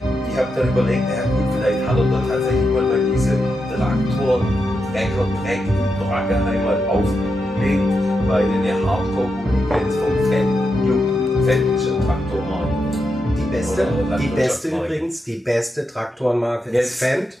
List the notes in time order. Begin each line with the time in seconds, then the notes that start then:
Already playing: G3 C4 G4 C5 D#5
0.00 C2 C3 D#3 G4 D#5 C6
0.14 G3
0.29 G3 D#4 G5 D#6
0.47 C4
0.61 C2 C3 D#3 G4 D5 D#5 C6, taiko
0.79 C4
0.93 D#3 G3 D#4 G5 D#6
1.10 C4
1.25 C2 C3 D#3 G4 C5 D#5 C6, taiko
1.42 D#3
1.55 G3 C4 D#4 G5 D#6
1.73 C4
1.87 C2 C3 D#3 G4 D#5 C6, taiko
2.19 G3 D#4 G5 D#6
2.37 D#3
2.51 C2 C3 D#3 G4 D#5 C6, taiko
2.68 G3
2.81 G3 D#4 G5 D#6
2.99 C4
3.12 C2 C3 D#3 G4 C5 D#5 C6, taiko
3.31 C4
3.45 D#3 G3 D#4 G5 D#6
3.62 C4
3.77 C2 C3 D#3 G4 D#5 C6, taiko high
3.93 D#3, taiko high
4.08 G3 C4 D#4 G5 D#6, taiko mid
4.24 C4, taiko low
4.40 G1 G2 G3 A#3 D4 G4 A#4 A#5 D6, taiko
4.72 G3 A#4 G5 A#5
4.89 A#3
5.04 G1 G2 G3 A#3 G4 A#5 D6, taiko
5.20 D4
5.36 G3 D4 A#4 G5 A#5
5.52 G4
5.66 G1 G2 G3 A#3 G4 D5 A#5 D6, taiko
5.84 G4
5.97 G3 A#3 A#4 G5 A#5
6.15 G4
6.30 G1 G2 G3 A#3 G4 A#5 D6, taiko
6.48 A#3
6.62 G3 G4 A#4 G5 A#5
6.79 G4
6.93 G1 G2 G3 A#3 G4 C5 A#5 D6, taiko
7.25 G3 A#4 G5 A#5
7.41 A#3
7.57 G1 G2 G3 A#3 G4 A#5 D6, taiko
7.72 D4
7.88 G3 D4 A#4 G5 A#5
8.05 G4
8.19 G1 G2 G3 A#3 G4 A#4 A#5 D6, taiko
8.36 G4
8.51 G3 A#3 A#4 G5 A#5
8.68 G4
8.83 G1 G2 G3 A#3 G4 A#5 D6, taiko
8.99 A#3
9.14 G3 G4 A#4 G5 A#5
9.30 G4
9.46 C2 C3 D#3 G3 D#4 G4 A4 C5 D#5 C6, taiko
9.77 G3 C4 G5 D#6
9.94 D#3
10.09 C2 C3 D#3 D#4 D#5 C6, taiko
10.26 G3
10.41 G3 C4 G5 D#6
10.57 C4
10.72 C2 C3 D#3 D#4 G4 D#5 C6, taiko
10.88 C4
11.04 D#3 G3 C4 G5 D#6
11.20 C4
11.35 C2 C3 D#3 D#4 D#5 C6, taiko
11.51 D#3
11.67 G3 C4 G5 D#6
11.83 C4
11.98 D2 D3 F3 A3 D4 A4 D5 A5, taiko
12.30 C4 F4 F5 C6
12.46 F3
12.61 D2 D3 A3 D4 D5 A5, taiko
12.78 A3
12.93 A3 C4 F4 F5 C6
13.09 C4
13.25 D2 D3 A3 D4 D5 A5, taiko
13.41 C4
13.56 F3 C4 F4 F5 C6
13.73 C4
13.86 D2 D3 A3 D4 D5 A5, taiko
14.06 F3
14.18 C4 F4 F5 C6
14.37 C4